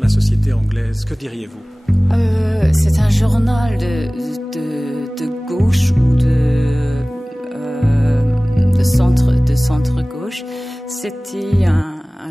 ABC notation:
X:1
M:4/4
L:1/8
Q:"Swing 16ths" 1/4=81
K:G#phr
V:1 name="Synth drone"
B,8- | B,8- | B,8- | B,8 |]
V:2 name="Fingered electric bass" clef=bass
G,,,3 z2 F,,,2 D,, | G,,,3 z4 F,,, | B,,,3 z2 A,,,2 F,,, | B,,,3 z4 F,,, |]